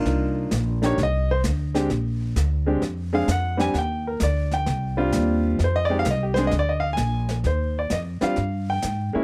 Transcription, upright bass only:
X:1
M:4/4
L:1/8
Q:"Swing" 1/4=130
K:Eb
V:1 name="Upright bass" clef=bass
C,,2 B,,,2 C,,2 D,,2 | B,,,2 D,,2 F,,2 F,,2 | E,,2 D,,2 C,,2 E,,2 | F,,2 C,,2 D,,2 B,,,2 |
E,,2 F,, z G,,2 A,, z |]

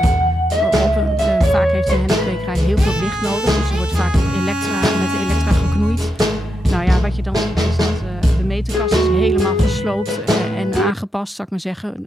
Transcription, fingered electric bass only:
X:1
M:4/4
L:1/8
Q:"Swing" 1/4=88
K:Alyd
V:1 name="Fingered electric bass" clef=bass
E,,2 C,,2 E,, C,, A,,, C,, | A,,,2 C,, E,, F,,2 F,, D,, | E,,,2 G,,,2 B,,, G,,, E,,, G,,, | B,,,2 D,, F,, G,,2 A,, G,, |]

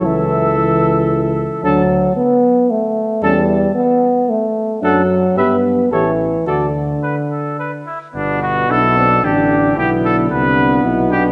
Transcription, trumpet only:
X:1
M:3/4
L:1/8
Q:1/4=112
K:D
V:1 name="Trumpet"
e6 | a z4 z | a z4 z | f z e z c z |
d z B A B E | [K:G] D F A2 G2 | G A B2 z G |]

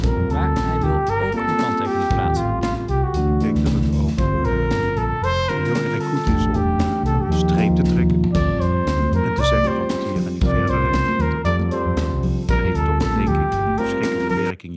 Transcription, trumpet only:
X:1
M:4/4
L:1/16
Q:"Swing 16ths" 1/4=116
K:Bblyd
V:1 name="Trumpet"
B2 A4 G2 B2 A4 G2- | G2 F2 F2 G _G4 z4 z | c2 B4 A2 c2 B4 A2- | A2 G4 A G4 z4 z |
d2 c4 B2 d2 c4 z2 | d2 c4 B2 d2 c4 z2 | B2 A2 A2 G4 B4 B2 |]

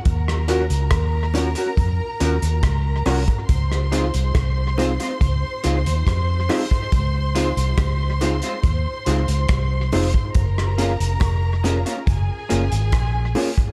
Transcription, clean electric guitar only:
X:1
M:4/4
L:1/16
Q:1/4=70
K:Db
V:1 name="Clean electric guitar"
z2 [DGB] z3 [DGB] [DGB] z2 [DGB] z3 [DGB] z | z2 [A,CF] z3 [A,CF] [A,CF] z2 [A,CF] z3 [A,CF] z | z2 [A,CF] z3 [A,CF] [A,CF] z2 [A,CF] z3 [A,CF] z | z2 [B,DF] z3 [B,DF] [B,DF] z2 [B,DF] z3 [B,DF] z |]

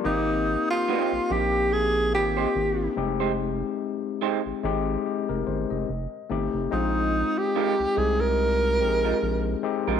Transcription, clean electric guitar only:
X:1
M:4/4
L:1/16
Q:"Swing 16ths" 1/4=72
K:Fdor
V:1 name="Clean electric guitar"
z4 [B,EGc] z6 [B,EGc] z3 [A,EGc] | z4 [A,EGc] z8 z3 | z4 [A,EFB] z6 [A,EFB] z3 [A,EFB] |]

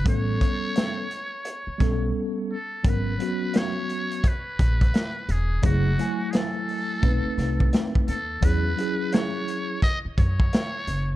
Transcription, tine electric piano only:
X:1
M:4/4
L:1/8
Q:"Swing 16ths" 1/4=86
K:G#m
V:1 name="Tine electric piano"
[=G,B,C=A]3 z2 [G,B,CA]2 z | [F,B,CA] [F,B,CF]3 z4 | [F,=A,EG] [F,A,Eg]3 [A,=CDB]3 z | [F,CEG] [F,CEG]3 z4 |]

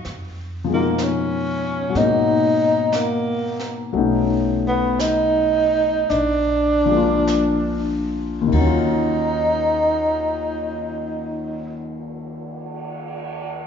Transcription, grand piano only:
X:1
M:4/4
L:1/8
Q:"Swing" 1/4=53
K:Ebm
V:1 name="Grand piano"
z [C,F,A,EF]3 [C,G,A,B,E]4 | [^F,=A,=B,D^D]4 z [=F,_A,_B,=DF]3 | [E,,E,G,DF]8 |]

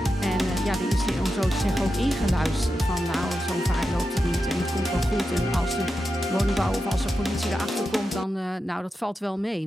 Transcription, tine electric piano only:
X:1
M:4/4
L:1/16
Q:1/4=175
K:Eblyd
V:1 name="Tine electric piano"
[B,DFA]8- [B,DFA] [A,B,DF]4 [B,DFA]3- | [B,DFA]8- [B,DFA] [B,DFA]4 [B,DFA]3 | z8 z [B,CFG]4 [B,CFG]3- | [B,CFG]8- [B,CFG] [B,CFG]4 [B,CFG]3- |
[B,CFG]8- [B,CFG] [B,CFG]4 [B,CFG]3- | [B,CFG]8- [B,CFG] [B,CFG] [B,CFG] z3 [B,CFB] z |]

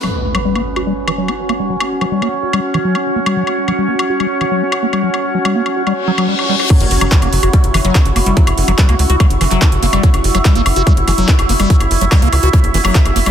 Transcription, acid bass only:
X:1
M:4/4
L:1/16
Q:1/4=144
K:none
V:1 name="Acid bass" clef=bass
^F, z2 F, G, ^A, z ^F G, z E, F, F z A, G, | ^F, z2 F, G, ^A, z ^F G, z E, F, F z A, G, | ^F, z2 F, G, ^A, z ^F G, z E, F, F z A, G, | ^F, z2 F, G, ^A, z ^F G, z F, F, G, z G, F |
^F, z2 F, G, ^A, z ^F G, z E, F, F z A, G, | ^F, z2 F, G, ^A, z ^F G, z E, F, F z A, G, | ^F, z2 F, G, ^A, z ^F G, z E, F, F z A, G, | ^F, z2 F, G, ^A, z ^F G, z E, F, F z A, G, |]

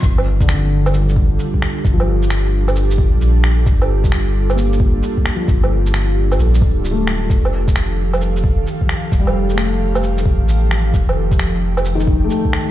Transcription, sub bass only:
X:1
M:4/4
L:1/16
Q:"Swing 16ths" 1/4=132
K:Gm
V:1 name="Sub bass" clef=bass
G,,,12 z4 | G,,,8- G,,,3 B,,,4- B,,, | G,,,12 z4 | G,,,8 B,,,2 D,,,6 |
F,,,12 z4 | F,,,8- F,,,3 A,,,4- A,,, | F,,,12 z4 |]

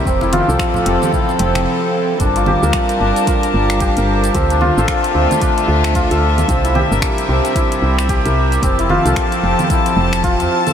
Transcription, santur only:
X:1
M:4/4
L:1/16
Q:"Swing 16ths" 1/4=112
K:Gdor
V:1 name="Santur"
C E F A z2 C z E z C z4 z | D F G B z2 D z F z3 G B z2 | C D F A z2 C z D z3 F A z2 | C E G B z2 C z E z3 G B z2 |
C E F A z2 C z E z3 F C z A |]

